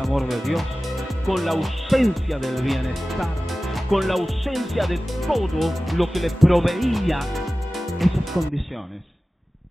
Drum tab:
HH |--o---o---o---o-|--o---o---o---o-|--o---o---o---o-|--o---o---o---o-|
SH |xx-xxx-xxx-xxx-x|xx-xxx-xxx-xxx-x|xx-xxx-xxx-xxx-x|xx-xxx-xxx-xxx-x|
CP |----x-------x---|----x-------x---|----x-------x---|----x-------x---|
BD |o---o---o---o---|o---o---o---o---|o---o---o---o---|o---o---o---o---|